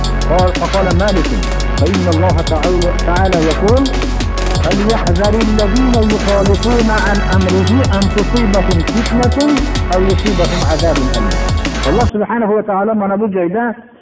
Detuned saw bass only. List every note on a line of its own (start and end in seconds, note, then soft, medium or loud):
0.04 0.55 F#1 medium
0.91 1.76 G1 loud
1.78 2.28 F#2 loud
2.30 2.80 F#1 loud
2.82 3.32 F#1 loud
3.68 4.54 F#1 loud
5.07 5.58 F#1 loud
5.59 6.10 F#1 medium
6.46 7.31 G1 loud
7.32 7.83 F#2 loud
7.84 8.35 F#1 loud
8.36 8.87 F#1 medium
9.58 10.43 F#1 loud
10.62 11.13 F#1 loud
11.14 11.65 F#1 medium
12.01 12.09 G1 medium